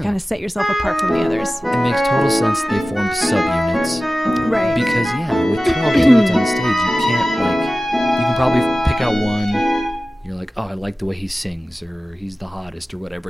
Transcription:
0.58 0.82 G#4 soft
0.58 0.82 G#5 medium
0.84 1.08 D#4 soft
0.84 1.09 D#5 medium
1.08 1.31 E2 medium
1.08 1.32 E2 medium
1.08 1.32 E3 medium
1.08 1.32 G#3 medium
1.08 1.32 B3 medium
1.08 1.22 E4 soft
1.08 1.32 G#4 medium
1.08 1.23 E5 medium
1.37 1.49 C#4 soft
1.37 1.49 C#5 medium
1.62 1.85 B1 soft
1.62 1.86 B1 soft
1.62 1.86 B2 soft
1.62 1.85 E3 soft
1.62 1.85 G#3 soft
1.62 1.86 B3 soft
1.62 1.88 B3 soft
1.62 1.86 G#4 soft
1.62 1.88 B4 medium
1.91 2.39 C#4 soft
1.91 2.40 C#5 medium
2.15 2.38 A1 medium
2.15 2.39 A2 medium
2.15 2.38 E3 medium
2.15 2.39 A3 medium
2.15 2.39 C#4 medium
2.15 2.39 A4 medium
2.42 2.67 D#4 medium
2.42 2.67 D#5 medium
2.68 2.91 E1 soft
2.68 2.91 E2 soft
2.68 2.91 E3 soft
2.68 2.91 A3 soft
2.68 2.91 C#4 soft
2.68 2.81 A4 soft
2.68 2.91 A4 soft
2.68 2.81 A5 medium
2.96 3.20 F#4 soft
2.96 3.20 F#5 medium
3.20 3.43 E2 medium
3.20 3.44 E3 medium
3.20 3.43 B3 soft
3.20 3.44 D#4 medium
3.20 3.24 G#4 medium
3.20 3.44 G#4 medium
3.20 3.24 G#5 medium
3.27 3.34 A5 medium
3.35 3.47 G#4 medium
3.35 3.47 G#5 medium
3.47 3.72 E4 soft
3.47 3.74 E5 medium
3.73 3.95 B1 soft
3.73 3.95 B2 soft
3.73 3.95 E3 soft
3.73 3.95 B3 soft
3.73 3.85 C#4 soft
3.73 3.95 D#4 soft
3.73 3.96 G#4 soft
3.73 3.85 C#5 medium
4.01 4.49 D#4 medium
4.01 4.49 D#5 medium
4.25 4.47 B1 medium
4.25 4.48 B1 medium
4.25 4.48 B2 medium
4.25 4.47 D#3 medium
4.25 4.48 F#3 medium
4.25 4.48 B3 medium
4.25 4.48 F#4 medium
4.52 4.77 E4 medium
4.52 4.76 E5 medium
4.76 4.99 F#1 soft
4.76 5.00 F#1 soft
4.76 5.00 F#2 soft
4.76 5.00 D#3 soft
4.76 5.00 F#3 soft
4.76 5.00 B3 soft
4.76 5.00 F#4 soft
4.76 5.03 B4 medium
4.76 5.05 B5 medium
5.05 5.17 G#4 soft
5.05 5.16 G#5 medium
5.28 5.51 A1 medium
5.28 5.52 A1 medium
5.28 5.52 A2 medium
5.28 5.51 C#3 medium
5.28 5.51 A3 medium
5.28 5.52 B3 medium
5.28 5.52 E4 medium
5.28 5.43 A4 medium
5.28 6.36 E5 medium
5.28 5.42 A5 medium
5.57 5.81 F#4 medium
5.57 5.81 F#5 medium
5.81 6.03 E1 soft
5.81 6.04 E1 medium
5.81 6.04 E2 soft
5.81 6.04 C#3 soft
5.81 6.04 A3 soft
5.81 6.04 B3 soft
5.81 6.04 E4 soft
5.81 5.95 A4 medium
5.81 5.94 A5 medium
6.09 6.21 E4 medium
6.09 6.21 E5 medium
6.33 6.56 B1 medium
6.33 6.56 B2 medium
6.33 6.56 D#3 medium
6.33 6.56 A3 medium
6.33 6.56 B3 medium
6.33 6.56 F#4 medium
6.33 6.60 F#4 medium
6.33 6.60 F#5 medium
6.33 7.39 B5 medium
6.62 6.86 D#4 medium
6.62 6.86 D#5 medium
6.86 7.08 F#1 medium
6.86 7.09 F#1 soft
6.86 7.09 F#2 soft
6.86 7.09 D#3 soft
6.86 7.09 A3 soft
6.86 7.09 B3 soft
6.86 7.09 F#4 soft
6.86 6.99 A4 medium
6.86 6.98 A5 medium
7.12 7.62 E4 medium
7.12 7.62 E5 medium
7.18 7.24 C#2 soft
7.18 7.26 C#2 soft
7.25 7.31 D2 soft
7.25 7.33 D2 medium
7.32 7.38 D#2 medium
7.32 7.39 D#2 medium
7.38 7.61 E2 medium
7.38 7.62 E2 medium
7.38 7.62 C#3 medium
7.38 7.62 E3 medium
7.38 7.62 G#3 medium
7.38 7.62 B3 medium
7.38 7.62 E4 medium
7.38 8.42 G#5 medium
7.67 7.79 F#4 soft
7.67 7.78 F#5 medium
7.92 8.14 B1 soft
7.92 8.15 B1 soft
7.92 8.15 B2 soft
7.92 8.15 C#3 soft
7.92 8.15 G#3 soft
7.92 8.15 B3 soft
7.92 8.15 E4 soft
7.92 8.96 E4 soft
7.92 8.96 E5 medium
8.45 8.68 E2 medium
8.45 8.69 E2 medium
8.45 8.69 C#3 medium
8.45 8.69 E3 medium
8.45 8.69 G#3 medium
8.45 8.69 B3 medium
8.45 8.69 E4 medium
8.45 9.01 G#5 medium
8.99 9.22 B1 soft
8.99 9.22 B2 soft
8.99 9.23 D#3 soft
8.99 9.22 A3 soft
8.99 9.22 B3 soft
8.99 9.23 F#4 soft
8.99 9.53 F#5 medium
9.53 9.75 E2 soft
9.53 9.76 E2 soft
9.53 9.76 G#3 soft
9.53 9.76 C#4 soft
9.53 9.76 E4 soft
9.53 9.78 B4 medium
9.53 9.78 G#5 medium

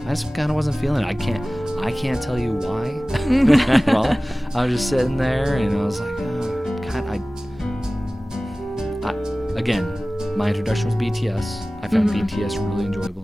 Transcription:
0.00 0.22 A1 medium
0.00 0.22 D3 medium
0.00 0.68 F#3 medium
0.00 0.68 C4 medium
0.00 0.49 D4 medium
0.00 shaker soft
0.23 0.46 D2 medium
0.23 1.16 D3 soft
0.23 shaker medium
0.47 1.15 A1 medium
0.47 shaker soft
0.71 1.04 F#3 medium
0.71 1.04 C4 medium
0.71 1.04 D#4 medium
0.71 shaker medium
0.95 1.47 F4 medium
0.95 shaker soft
1.19 1.86 G1 medium
1.19 2.12 G2 medium
1.19 1.86 F3 medium
1.19 1.87 A#3 medium
1.19 1.87 C4 medium
1.19 shaker medium
1.43 2.18 A4 loud
1.43 shaker soft
1.67 shaker medium
1.89 2.12 D2 medium
1.89 2.57 F3 medium
1.89 2.58 A#3 medium
1.89 2.58 C4 medium
1.89 shaker soft
2.13 2.36 D2 medium
2.13 3.07 D3 medium
2.13 2.31 A#4 medium
2.13 shaker medium
2.31 2.40 A#4 medium
2.37 3.05 D2 medium
2.37 3.11 A4 loud
2.37 shaker soft
2.61 3.07 F3 soft
2.61 3.07 A#3 soft
2.61 3.08 C4 medium
2.61 shaker medium
2.85 shaker soft
3.09 3.76 F1 medium
3.09 4.01 F2 medium
3.09 3.53 D#3 medium
3.09 3.53 A3 medium
3.09 3.53 D4 medium
3.09 3.36 G4 medium
3.09 shaker medium
3.33 3.81 F4 medium
3.33 shaker soft
3.55 4.00 D#3 medium
3.55 4.00 A3 medium
3.55 4.01 D4 medium
3.55 shaker medium
3.79 4.02 C2 medium
3.79 shaker soft
4.02 4.26 C2 medium
4.02 4.96 C3 soft
4.02 4.51 D#3 soft
4.02 4.51 A3 soft
4.02 4.51 D4 medium
4.02 shaker medium
4.26 4.95 C2 medium
4.26 shaker soft
4.51 shaker medium
4.74 5.44 G3 medium
4.74 5.45 C4 medium
4.74 5.46 D4 medium
4.74 5.27 F4 medium
4.74 shaker soft
4.98 5.65 A#1 medium
4.98 5.91 A#2 medium
4.98 shaker medium
5.22 5.97 A4 loud
5.22 shaker soft
5.45 5.93 G3 soft
5.45 5.93 C4 medium
5.45 5.94 D4 medium
5.45 shaker medium
5.69 5.92 F2 medium
5.69 shaker soft
5.93 6.16 F2 medium
5.93 6.86 F3 medium
5.93 6.21 A#4 loud
5.93 shaker medium
6.17 6.84 F2 medium
6.17 6.61 G3 medium
6.17 6.61 C4 medium
6.17 6.61 D4 medium
6.17 6.89 A4 loud
6.17 shaker soft
6.42 shaker medium
6.64 7.55 G3 medium
6.64 7.56 B3 medium
6.64 7.56 F4 medium
6.64 shaker soft
6.88 7.55 C#2 loud
6.88 7.80 C#3 medium
6.88 7.17 G4 medium
6.88 shaker medium
7.13 7.61 F4 medium
7.13 shaker soft
7.37 shaker medium
7.59 7.81 G#1 medium
7.59 8.27 G3 medium
7.59 8.27 B3 medium
7.59 8.27 F4 medium
7.59 shaker soft
7.83 8.05 G#1 medium
7.83 8.75 G#2 soft
7.83 shaker medium
8.07 8.28 F2 medium
8.07 shaker soft
8.31 8.52 D#2 medium
8.31 8.74 G3 medium
8.31 8.74 B3 medium
8.31 8.74 F4 medium
8.31 shaker medium
8.54 8.75 C#2 medium
8.54 9.07 G4 medium
8.54 shaker soft
8.77 9.45 C2 medium
8.77 9.70 C3 soft
8.77 8.91 D#3 medium
8.77 8.91 A#3 medium
8.77 8.92 D4 medium
8.77 shaker medium
9.02 9.68 D#3 medium
9.02 9.68 A#3 medium
9.02 9.69 D4 medium
9.02 shaker soft
9.06 9.74 A4 medium
9.25 shaker medium
9.49 9.71 G2 medium
9.49 shaker soft
9.72 10.64 G2 medium
9.72 9.94 G2 medium
9.72 10.03 D#3 medium
9.72 10.03 A#3 medium
9.72 10.03 D4 medium
9.72 shaker medium
9.76 9.96 A#4 medium
9.96 10.62 G2 medium
9.96 10.71 A4 loud
9.96 shaker soft
10.19 10.63 D#3 soft
10.19 10.63 A#3 medium
10.19 10.63 D4 medium
10.19 shaker medium
10.43 shaker soft
10.66 11.34 A1 medium
10.66 11.59 A2 medium
10.66 11.13 G3 medium
10.66 11.14 C#4 medium
10.66 11.14 F#4 medium
10.66 10.95 G4 medium
10.66 shaker medium
10.90 11.39 F#4 medium
10.90 shaker soft
11.13 shaker medium
11.37 11.59 E2 medium
11.37 12.04 G3 medium
11.37 12.04 C#4 medium
11.37 12.04 F#4 medium
11.37 shaker soft
11.61 11.83 E2 medium
11.61 12.53 E3 medium
11.61 shaker medium
11.84 12.51 E2 medium
11.84 shaker soft
12.07 12.22 G3 medium
12.07 12.22 C#4 soft
12.07 12.22 F#4 medium
12.07 shaker medium
12.31 12.75 G3 medium
12.31 12.75 C4 medium
12.31 12.75 D#4 medium
12.31 12.85 G4 medium
12.31 shaker soft
12.55 13.07 G#1 medium
12.55 13.07 G#2 medium
12.55 shaker medium
12.78 shaker soft
12.83 13.07 A#4 loud
13.02 13.07 G3 medium
13.02 13.07 C4 medium
13.02 13.07 D#4 medium
13.02 shaker medium

